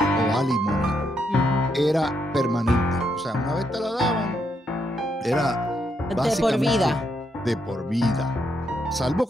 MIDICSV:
0, 0, Header, 1, 2, 480
1, 0, Start_track
1, 0, Key_signature, -1, "major"
1, 0, Tempo, 663717
1, 22, Time_signature, 2, 2, 24, 8
1, 3862, Tempo, 671892
1, 6623, End_track
2, 0, Start_track
2, 0, Title_t, "Grand piano"
2, 0, Program_c, 0, 0
2, 0, Note_on_c, 0, 83, 127
2, 1, Note_on_c, 0, 31, 113
2, 3, Note_on_c, 0, 43, 124
2, 130, Note_off_c, 0, 83, 0
2, 135, Note_on_c, 0, 81, 103
2, 213, Note_off_c, 0, 31, 0
2, 215, Note_off_c, 0, 43, 0
2, 243, Note_on_c, 0, 83, 111
2, 244, Note_on_c, 0, 53, 66
2, 249, Note_on_c, 0, 59, 64
2, 249, Note_on_c, 0, 67, 60
2, 258, Note_off_c, 0, 81, 0
2, 365, Note_on_c, 0, 84, 116
2, 372, Note_off_c, 0, 83, 0
2, 381, Note_off_c, 0, 53, 0
2, 384, Note_off_c, 0, 59, 0
2, 384, Note_off_c, 0, 67, 0
2, 490, Note_on_c, 0, 26, 103
2, 495, Note_on_c, 0, 38, 92
2, 601, Note_off_c, 0, 84, 0
2, 606, Note_on_c, 0, 86, 113
2, 699, Note_off_c, 0, 26, 0
2, 701, Note_off_c, 0, 38, 0
2, 736, Note_on_c, 0, 53, 65
2, 736, Note_on_c, 0, 59, 55
2, 739, Note_on_c, 0, 67, 59
2, 804, Note_off_c, 0, 86, 0
2, 845, Note_on_c, 0, 82, 105
2, 869, Note_off_c, 0, 53, 0
2, 869, Note_off_c, 0, 59, 0
2, 872, Note_off_c, 0, 67, 0
2, 968, Note_on_c, 0, 36, 96
2, 972, Note_on_c, 0, 48, 116
2, 1177, Note_off_c, 0, 36, 0
2, 1180, Note_off_c, 0, 48, 0
2, 1219, Note_on_c, 0, 52, 57
2, 1219, Note_on_c, 0, 60, 60
2, 1226, Note_on_c, 0, 67, 68
2, 1352, Note_off_c, 0, 52, 0
2, 1352, Note_off_c, 0, 60, 0
2, 1356, Note_off_c, 0, 67, 0
2, 1462, Note_on_c, 0, 43, 90
2, 1468, Note_on_c, 0, 31, 92
2, 1522, Note_off_c, 0, 82, 0
2, 1664, Note_off_c, 0, 43, 0
2, 1668, Note_off_c, 0, 31, 0
2, 1697, Note_on_c, 0, 84, 102
2, 1702, Note_on_c, 0, 52, 62
2, 1706, Note_on_c, 0, 67, 67
2, 1707, Note_on_c, 0, 60, 59
2, 1833, Note_off_c, 0, 52, 0
2, 1836, Note_off_c, 0, 67, 0
2, 1837, Note_off_c, 0, 60, 0
2, 1890, Note_off_c, 0, 84, 0
2, 1934, Note_on_c, 0, 86, 119
2, 1936, Note_on_c, 0, 41, 109
2, 1939, Note_on_c, 0, 29, 98
2, 2141, Note_off_c, 0, 41, 0
2, 2143, Note_off_c, 0, 29, 0
2, 2164, Note_off_c, 0, 86, 0
2, 2174, Note_on_c, 0, 84, 108
2, 2178, Note_on_c, 0, 53, 55
2, 2178, Note_on_c, 0, 60, 58
2, 2179, Note_on_c, 0, 69, 72
2, 2310, Note_off_c, 0, 53, 0
2, 2310, Note_off_c, 0, 60, 0
2, 2311, Note_off_c, 0, 69, 0
2, 2404, Note_off_c, 0, 84, 0
2, 2418, Note_on_c, 0, 48, 91
2, 2419, Note_on_c, 0, 36, 88
2, 2622, Note_off_c, 0, 48, 0
2, 2623, Note_off_c, 0, 36, 0
2, 2670, Note_on_c, 0, 53, 53
2, 2672, Note_on_c, 0, 60, 56
2, 2676, Note_on_c, 0, 69, 65
2, 2798, Note_off_c, 0, 53, 0
2, 2800, Note_off_c, 0, 60, 0
2, 2803, Note_off_c, 0, 69, 0
2, 2889, Note_on_c, 0, 81, 127
2, 2894, Note_on_c, 0, 33, 104
2, 2897, Note_on_c, 0, 45, 106
2, 3099, Note_off_c, 0, 33, 0
2, 3101, Note_off_c, 0, 45, 0
2, 3130, Note_on_c, 0, 53, 52
2, 3133, Note_on_c, 0, 72, 67
2, 3136, Note_on_c, 0, 60, 53
2, 3264, Note_off_c, 0, 53, 0
2, 3267, Note_off_c, 0, 72, 0
2, 3269, Note_off_c, 0, 60, 0
2, 3380, Note_on_c, 0, 33, 90
2, 3380, Note_on_c, 0, 45, 76
2, 3584, Note_off_c, 0, 33, 0
2, 3584, Note_off_c, 0, 45, 0
2, 3585, Note_off_c, 0, 81, 0
2, 3602, Note_on_c, 0, 79, 98
2, 3605, Note_on_c, 0, 53, 55
2, 3609, Note_on_c, 0, 60, 56
2, 3615, Note_on_c, 0, 72, 62
2, 3742, Note_off_c, 0, 53, 0
2, 3745, Note_off_c, 0, 60, 0
2, 3749, Note_off_c, 0, 72, 0
2, 3802, Note_off_c, 0, 79, 0
2, 3845, Note_on_c, 0, 77, 108
2, 3851, Note_on_c, 0, 34, 89
2, 3853, Note_on_c, 0, 46, 98
2, 4058, Note_off_c, 0, 34, 0
2, 4059, Note_off_c, 0, 46, 0
2, 4093, Note_on_c, 0, 53, 54
2, 4102, Note_on_c, 0, 62, 53
2, 4103, Note_on_c, 0, 70, 65
2, 4227, Note_off_c, 0, 53, 0
2, 4233, Note_off_c, 0, 62, 0
2, 4234, Note_off_c, 0, 70, 0
2, 4327, Note_on_c, 0, 29, 77
2, 4329, Note_on_c, 0, 41, 70
2, 4536, Note_off_c, 0, 29, 0
2, 4537, Note_off_c, 0, 41, 0
2, 4543, Note_off_c, 0, 77, 0
2, 4569, Note_on_c, 0, 74, 83
2, 4572, Note_on_c, 0, 53, 46
2, 4575, Note_on_c, 0, 62, 47
2, 4575, Note_on_c, 0, 70, 61
2, 4706, Note_off_c, 0, 53, 0
2, 4708, Note_off_c, 0, 62, 0
2, 4708, Note_off_c, 0, 70, 0
2, 4765, Note_off_c, 0, 74, 0
2, 4800, Note_on_c, 0, 76, 88
2, 4809, Note_on_c, 0, 48, 84
2, 4810, Note_on_c, 0, 36, 96
2, 5017, Note_off_c, 0, 36, 0
2, 5017, Note_off_c, 0, 48, 0
2, 5049, Note_on_c, 0, 48, 50
2, 5054, Note_on_c, 0, 67, 51
2, 5058, Note_on_c, 0, 60, 50
2, 5184, Note_off_c, 0, 48, 0
2, 5187, Note_off_c, 0, 67, 0
2, 5190, Note_off_c, 0, 60, 0
2, 5294, Note_on_c, 0, 43, 69
2, 5297, Note_on_c, 0, 31, 74
2, 5501, Note_off_c, 0, 43, 0
2, 5502, Note_off_c, 0, 31, 0
2, 5534, Note_on_c, 0, 48, 47
2, 5543, Note_on_c, 0, 60, 54
2, 5544, Note_on_c, 0, 67, 59
2, 5668, Note_off_c, 0, 48, 0
2, 5674, Note_off_c, 0, 60, 0
2, 5675, Note_off_c, 0, 67, 0
2, 5772, Note_on_c, 0, 48, 79
2, 5775, Note_on_c, 0, 36, 86
2, 5980, Note_off_c, 0, 48, 0
2, 5981, Note_off_c, 0, 36, 0
2, 6014, Note_on_c, 0, 40, 75
2, 6017, Note_on_c, 0, 28, 82
2, 6154, Note_off_c, 0, 76, 0
2, 6196, Note_off_c, 0, 40, 0
2, 6198, Note_off_c, 0, 28, 0
2, 6249, Note_on_c, 0, 82, 91
2, 6250, Note_on_c, 0, 26, 71
2, 6256, Note_on_c, 0, 38, 69
2, 6372, Note_on_c, 0, 81, 82
2, 6375, Note_off_c, 0, 82, 0
2, 6435, Note_off_c, 0, 26, 0
2, 6438, Note_off_c, 0, 38, 0
2, 6490, Note_on_c, 0, 40, 75
2, 6491, Note_on_c, 0, 28, 83
2, 6604, Note_off_c, 0, 81, 0
2, 6623, Note_off_c, 0, 28, 0
2, 6623, Note_off_c, 0, 40, 0
2, 6623, End_track
0, 0, End_of_file